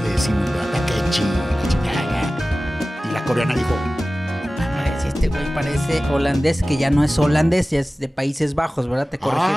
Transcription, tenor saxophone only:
0, 0, Header, 1, 2, 480
1, 0, Start_track
1, 0, Key_signature, -6, "minor"
1, 0, Tempo, 587659
1, 143, Time_signature, 4, 2, 24, 8
1, 7618, End_track
2, 0, Start_track
2, 0, Title_t, "Tenor saxophone"
2, 0, Program_c, 0, 66
2, 0, Note_on_c, 0, 53, 114
2, 1580, Note_off_c, 0, 53, 0
2, 1589, Note_on_c, 0, 65, 97
2, 1927, Note_off_c, 0, 65, 0
2, 1960, Note_on_c, 0, 63, 111
2, 2443, Note_on_c, 0, 68, 104
2, 2456, Note_off_c, 0, 63, 0
2, 2909, Note_off_c, 0, 68, 0
2, 2913, Note_on_c, 0, 66, 107
2, 3273, Note_on_c, 0, 63, 89
2, 3285, Note_off_c, 0, 66, 0
2, 3648, Note_on_c, 0, 61, 91
2, 3660, Note_off_c, 0, 63, 0
2, 3749, Note_off_c, 0, 61, 0
2, 3755, Note_on_c, 0, 61, 95
2, 4225, Note_off_c, 0, 61, 0
2, 4364, Note_on_c, 0, 63, 88
2, 4710, Note_on_c, 0, 65, 100
2, 4722, Note_off_c, 0, 63, 0
2, 5185, Note_off_c, 0, 65, 0
2, 7618, End_track
0, 0, End_of_file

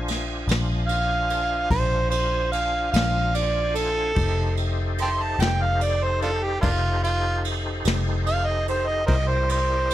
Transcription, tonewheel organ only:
0, 0, Header, 1, 2, 480
1, 0, Start_track
1, 0, Tempo, 820793
1, 2436, Time_signature, 12, 3, 24, 8
1, 5811, End_track
2, 0, Start_track
2, 0, Title_t, "Tonewheel organ"
2, 0, Program_c, 0, 16
2, 0, Note_on_c, 0, 62, 59
2, 0, Note_on_c, 0, 65, 65
2, 0, Note_on_c, 0, 72, 65
2, 0, Note_on_c, 0, 80, 63
2, 2409, Note_off_c, 0, 72, 0
2, 2410, Note_off_c, 0, 65, 0
2, 2411, Note_off_c, 0, 62, 0
2, 2411, Note_off_c, 0, 80, 0
2, 2426, Note_on_c, 0, 63, 71
2, 2427, Note_on_c, 0, 67, 68
2, 2429, Note_on_c, 0, 72, 67
2, 2432, Note_on_c, 0, 69, 61
2, 5288, Note_off_c, 0, 63, 0
2, 5288, Note_off_c, 0, 67, 0
2, 5289, Note_off_c, 0, 72, 0
2, 5291, Note_off_c, 0, 69, 0
2, 5301, Note_on_c, 0, 64, 65
2, 5305, Note_on_c, 0, 74, 66
2, 5309, Note_on_c, 0, 67, 69
2, 5310, Note_on_c, 0, 70, 66
2, 5811, Note_off_c, 0, 64, 0
2, 5811, Note_off_c, 0, 67, 0
2, 5811, Note_off_c, 0, 70, 0
2, 5811, Note_off_c, 0, 74, 0
2, 5811, End_track
0, 0, End_of_file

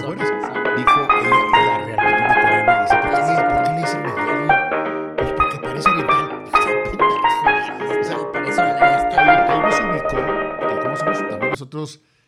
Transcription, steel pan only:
0, 0, Header, 1, 2, 480
1, 0, Start_track
1, 0, Key_signature, -3, "major"
1, 0, Tempo, 452830
1, 936, Time_signature, 4, 2, 24, 8
1, 12239, End_track
2, 0, Start_track
2, 0, Title_t, "Steel pan"
2, 0, Program_c, 0, 114
2, 926, Note_on_c, 0, 86, 114
2, 1154, Note_off_c, 0, 86, 0
2, 1161, Note_on_c, 0, 87, 107
2, 1397, Note_on_c, 0, 84, 96
2, 1416, Note_off_c, 0, 87, 0
2, 1626, Note_on_c, 0, 82, 99
2, 1654, Note_off_c, 0, 84, 0
2, 2086, Note_off_c, 0, 82, 0
2, 2101, Note_on_c, 0, 80, 85
2, 2166, Note_off_c, 0, 80, 0
2, 2179, Note_on_c, 0, 80, 77
2, 2245, Note_off_c, 0, 80, 0
2, 2258, Note_on_c, 0, 80, 74
2, 2342, Note_off_c, 0, 80, 0
2, 2354, Note_on_c, 0, 80, 66
2, 2429, Note_off_c, 0, 80, 0
2, 2442, Note_on_c, 0, 80, 89
2, 2500, Note_off_c, 0, 80, 0
2, 2513, Note_on_c, 0, 80, 70
2, 2576, Note_off_c, 0, 80, 0
2, 2588, Note_on_c, 0, 80, 76
2, 2670, Note_off_c, 0, 80, 0
2, 2683, Note_on_c, 0, 80, 57
2, 2763, Note_off_c, 0, 80, 0
2, 2837, Note_on_c, 0, 77, 100
2, 3077, Note_on_c, 0, 79, 92
2, 3094, Note_off_c, 0, 77, 0
2, 3321, Note_on_c, 0, 77, 72
2, 3334, Note_off_c, 0, 79, 0
2, 3389, Note_off_c, 0, 77, 0
2, 3402, Note_on_c, 0, 77, 52
2, 3466, Note_off_c, 0, 77, 0
2, 3478, Note_on_c, 0, 77, 65
2, 3539, Note_off_c, 0, 77, 0
2, 3552, Note_on_c, 0, 77, 59
2, 3622, Note_off_c, 0, 77, 0
2, 3635, Note_on_c, 0, 77, 61
2, 3695, Note_off_c, 0, 77, 0
2, 3708, Note_on_c, 0, 77, 51
2, 3770, Note_off_c, 0, 77, 0
2, 3782, Note_on_c, 0, 77, 55
2, 3851, Note_off_c, 0, 77, 0
2, 3864, Note_on_c, 0, 77, 49
2, 3953, Note_off_c, 0, 77, 0
2, 4763, Note_on_c, 0, 79, 97
2, 5724, Note_on_c, 0, 87, 93
2, 5758, Note_off_c, 0, 79, 0
2, 6197, Note_off_c, 0, 87, 0
2, 6210, Note_on_c, 0, 87, 106
2, 6458, Note_on_c, 0, 86, 90
2, 6460, Note_off_c, 0, 87, 0
2, 6943, Note_on_c, 0, 87, 115
2, 6951, Note_off_c, 0, 86, 0
2, 7433, Note_off_c, 0, 87, 0
2, 7436, Note_on_c, 0, 84, 89
2, 7672, Note_off_c, 0, 84, 0
2, 7677, Note_on_c, 0, 82, 89
2, 7913, Note_off_c, 0, 82, 0
2, 7913, Note_on_c, 0, 80, 85
2, 8351, Note_off_c, 0, 80, 0
2, 9095, Note_on_c, 0, 77, 82
2, 9337, Note_off_c, 0, 77, 0
2, 9350, Note_on_c, 0, 77, 105
2, 9720, Note_off_c, 0, 77, 0
2, 9726, Note_on_c, 0, 79, 107
2, 9829, Note_off_c, 0, 79, 0
2, 9839, Note_on_c, 0, 77, 107
2, 10204, Note_off_c, 0, 77, 0
2, 10214, Note_on_c, 0, 75, 89
2, 10299, Note_off_c, 0, 75, 0
2, 10311, Note_on_c, 0, 75, 73
2, 10381, Note_off_c, 0, 75, 0
2, 10403, Note_on_c, 0, 75, 51
2, 10465, Note_off_c, 0, 75, 0
2, 10486, Note_on_c, 0, 75, 61
2, 10541, Note_off_c, 0, 75, 0
2, 10563, Note_on_c, 0, 75, 53
2, 10626, Note_off_c, 0, 75, 0
2, 10655, Note_on_c, 0, 75, 60
2, 10710, Note_off_c, 0, 75, 0
2, 10741, Note_on_c, 0, 75, 53
2, 10788, Note_off_c, 0, 75, 0
2, 10812, Note_on_c, 0, 75, 51
2, 10869, Note_off_c, 0, 75, 0
2, 10897, Note_on_c, 0, 75, 57
2, 10951, Note_off_c, 0, 75, 0
2, 10980, Note_on_c, 0, 75, 65
2, 11027, Note_off_c, 0, 75, 0
2, 11044, Note_on_c, 0, 75, 55
2, 11104, Note_off_c, 0, 75, 0
2, 11136, Note_on_c, 0, 75, 47
2, 11189, Note_off_c, 0, 75, 0
2, 11223, Note_on_c, 0, 75, 50
2, 11267, Note_off_c, 0, 75, 0
2, 11282, Note_on_c, 0, 75, 62
2, 11342, Note_off_c, 0, 75, 0
2, 11354, Note_on_c, 0, 75, 46
2, 11407, Note_off_c, 0, 75, 0
2, 11420, Note_on_c, 0, 75, 56
2, 11483, Note_off_c, 0, 75, 0
2, 11508, Note_on_c, 0, 75, 54
2, 11571, Note_off_c, 0, 75, 0
2, 11583, Note_on_c, 0, 75, 59
2, 11646, Note_off_c, 0, 75, 0
2, 11659, Note_on_c, 0, 75, 57
2, 11722, Note_off_c, 0, 75, 0
2, 11733, Note_on_c, 0, 75, 71
2, 11804, Note_off_c, 0, 75, 0
2, 11820, Note_on_c, 0, 75, 55
2, 11887, Note_off_c, 0, 75, 0
2, 12239, End_track
0, 0, End_of_file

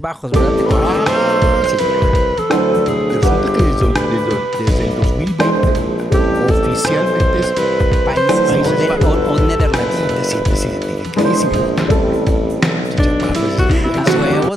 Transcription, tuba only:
0, 0, Header, 1, 2, 480
1, 0, Start_track
1, 0, Tempo, 722892
1, 225, Time_signature, 4, 2, 24, 8
1, 9628, End_track
2, 0, Start_track
2, 0, Title_t, "Tuba"
2, 0, Program_c, 0, 58
2, 225, Note_on_c, 0, 33, 104
2, 681, Note_off_c, 0, 33, 0
2, 706, Note_on_c, 0, 35, 82
2, 1162, Note_off_c, 0, 35, 0
2, 1185, Note_on_c, 0, 36, 77
2, 1557, Note_off_c, 0, 36, 0
2, 1577, Note_on_c, 0, 38, 40
2, 1612, Note_off_c, 0, 38, 0
2, 1663, Note_on_c, 0, 38, 93
2, 2120, Note_off_c, 0, 38, 0
2, 2143, Note_on_c, 0, 31, 98
2, 2600, Note_off_c, 0, 31, 0
2, 2623, Note_on_c, 0, 38, 82
2, 2925, Note_off_c, 0, 38, 0
2, 3105, Note_on_c, 0, 35, 86
2, 3477, Note_off_c, 0, 35, 0
2, 3497, Note_on_c, 0, 28, 44
2, 3533, Note_off_c, 0, 28, 0
2, 3587, Note_on_c, 0, 28, 92
2, 3824, Note_on_c, 0, 34, 86
2, 3834, Note_off_c, 0, 28, 0
2, 4053, Note_off_c, 0, 34, 0
2, 4064, Note_on_c, 0, 33, 97
2, 4521, Note_off_c, 0, 33, 0
2, 4546, Note_on_c, 0, 35, 82
2, 5002, Note_off_c, 0, 35, 0
2, 5026, Note_on_c, 0, 36, 86
2, 5397, Note_off_c, 0, 36, 0
2, 5417, Note_on_c, 0, 38, 39
2, 5452, Note_off_c, 0, 38, 0
2, 5506, Note_on_c, 0, 38, 84
2, 5734, Note_off_c, 0, 38, 0
2, 5746, Note_on_c, 0, 32, 87
2, 5973, Note_off_c, 0, 32, 0
2, 5985, Note_on_c, 0, 31, 96
2, 6286, Note_off_c, 0, 31, 0
2, 6465, Note_on_c, 0, 30, 85
2, 6921, Note_off_c, 0, 30, 0
2, 6946, Note_on_c, 0, 31, 87
2, 7317, Note_off_c, 0, 31, 0
2, 7336, Note_on_c, 0, 28, 44
2, 7372, Note_off_c, 0, 28, 0
2, 7422, Note_on_c, 0, 28, 83
2, 7652, Note_off_c, 0, 28, 0
2, 7662, Note_on_c, 0, 34, 91
2, 7892, Note_off_c, 0, 34, 0
2, 7903, Note_on_c, 0, 33, 100
2, 8360, Note_off_c, 0, 33, 0
2, 8382, Note_on_c, 0, 35, 80
2, 8840, Note_off_c, 0, 35, 0
2, 8863, Note_on_c, 0, 36, 78
2, 9236, Note_off_c, 0, 36, 0
2, 9255, Note_on_c, 0, 38, 46
2, 9291, Note_off_c, 0, 38, 0
2, 9344, Note_on_c, 0, 38, 85
2, 9573, Note_off_c, 0, 38, 0
2, 9584, Note_on_c, 0, 32, 87
2, 9628, Note_off_c, 0, 32, 0
2, 9628, End_track
0, 0, End_of_file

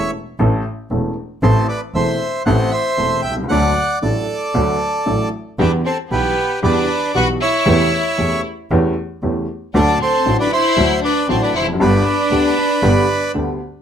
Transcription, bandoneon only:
0, 0, Header, 1, 2, 480
1, 0, Start_track
1, 0, Tempo, 518135
1, 1321, Time_signature, 4, 2, 24, 8
1, 12796, End_track
2, 0, Start_track
2, 0, Title_t, "Bandoneon"
2, 0, Program_c, 0, 23
2, 0, Note_on_c, 0, 73, 68
2, 0, Note_on_c, 0, 76, 95
2, 98, Note_off_c, 0, 76, 0
2, 100, Note_off_c, 0, 73, 0
2, 1325, Note_on_c, 0, 72, 85
2, 1332, Note_on_c, 0, 69, 67
2, 1545, Note_off_c, 0, 72, 0
2, 1549, Note_off_c, 0, 69, 0
2, 1560, Note_on_c, 0, 74, 89
2, 1573, Note_on_c, 0, 71, 62
2, 1668, Note_off_c, 0, 74, 0
2, 1678, Note_off_c, 0, 71, 0
2, 1802, Note_on_c, 0, 76, 98
2, 1812, Note_on_c, 0, 72, 75
2, 2245, Note_off_c, 0, 76, 0
2, 2251, Note_off_c, 0, 72, 0
2, 2275, Note_on_c, 0, 78, 91
2, 2287, Note_on_c, 0, 72, 68
2, 2505, Note_off_c, 0, 72, 0
2, 2511, Note_on_c, 0, 76, 107
2, 2523, Note_off_c, 0, 78, 0
2, 2533, Note_on_c, 0, 72, 78
2, 2972, Note_off_c, 0, 72, 0
2, 2983, Note_on_c, 0, 79, 96
2, 2990, Note_off_c, 0, 76, 0
2, 3004, Note_on_c, 0, 76, 64
2, 3095, Note_off_c, 0, 79, 0
2, 3111, Note_off_c, 0, 76, 0
2, 3234, Note_on_c, 0, 78, 102
2, 3256, Note_on_c, 0, 74, 83
2, 3685, Note_off_c, 0, 78, 0
2, 3697, Note_off_c, 0, 74, 0
2, 3724, Note_on_c, 0, 74, 86
2, 3744, Note_on_c, 0, 69, 68
2, 4893, Note_off_c, 0, 74, 0
2, 4903, Note_off_c, 0, 69, 0
2, 5192, Note_on_c, 0, 71, 61
2, 5195, Note_on_c, 0, 74, 77
2, 5296, Note_off_c, 0, 71, 0
2, 5298, Note_off_c, 0, 74, 0
2, 5427, Note_on_c, 0, 72, 75
2, 5435, Note_on_c, 0, 69, 53
2, 5532, Note_off_c, 0, 72, 0
2, 5538, Note_off_c, 0, 69, 0
2, 5667, Note_on_c, 0, 71, 82
2, 5669, Note_on_c, 0, 67, 62
2, 6110, Note_off_c, 0, 71, 0
2, 6111, Note_off_c, 0, 67, 0
2, 6148, Note_on_c, 0, 74, 85
2, 6149, Note_on_c, 0, 71, 68
2, 6592, Note_off_c, 0, 71, 0
2, 6634, Note_on_c, 0, 78, 97
2, 6638, Note_off_c, 0, 74, 0
2, 6640, Note_on_c, 0, 71, 73
2, 6739, Note_off_c, 0, 78, 0
2, 6744, Note_off_c, 0, 71, 0
2, 6870, Note_on_c, 0, 76, 93
2, 6878, Note_on_c, 0, 73, 67
2, 7790, Note_off_c, 0, 76, 0
2, 7794, Note_off_c, 0, 73, 0
2, 9034, Note_on_c, 0, 74, 98
2, 9043, Note_on_c, 0, 69, 77
2, 9250, Note_off_c, 0, 74, 0
2, 9254, Note_off_c, 0, 69, 0
2, 9283, Note_on_c, 0, 72, 90
2, 9288, Note_on_c, 0, 69, 80
2, 9604, Note_off_c, 0, 72, 0
2, 9606, Note_off_c, 0, 69, 0
2, 9635, Note_on_c, 0, 74, 98
2, 9642, Note_on_c, 0, 71, 71
2, 9737, Note_off_c, 0, 74, 0
2, 9741, Note_off_c, 0, 71, 0
2, 9749, Note_on_c, 0, 76, 107
2, 9760, Note_on_c, 0, 72, 84
2, 10186, Note_off_c, 0, 76, 0
2, 10191, Note_off_c, 0, 72, 0
2, 10234, Note_on_c, 0, 74, 97
2, 10237, Note_on_c, 0, 71, 76
2, 10445, Note_off_c, 0, 74, 0
2, 10447, Note_off_c, 0, 71, 0
2, 10469, Note_on_c, 0, 72, 81
2, 10471, Note_on_c, 0, 69, 69
2, 10572, Note_off_c, 0, 69, 0
2, 10582, Note_off_c, 0, 72, 0
2, 10583, Note_on_c, 0, 74, 82
2, 10592, Note_on_c, 0, 71, 64
2, 10688, Note_off_c, 0, 74, 0
2, 10692, Note_off_c, 0, 71, 0
2, 10703, Note_on_c, 0, 76, 87
2, 10708, Note_on_c, 0, 72, 69
2, 10808, Note_off_c, 0, 76, 0
2, 10811, Note_off_c, 0, 72, 0
2, 10939, Note_on_c, 0, 74, 98
2, 10943, Note_on_c, 0, 71, 74
2, 12336, Note_off_c, 0, 74, 0
2, 12338, Note_off_c, 0, 71, 0
2, 12796, End_track
0, 0, End_of_file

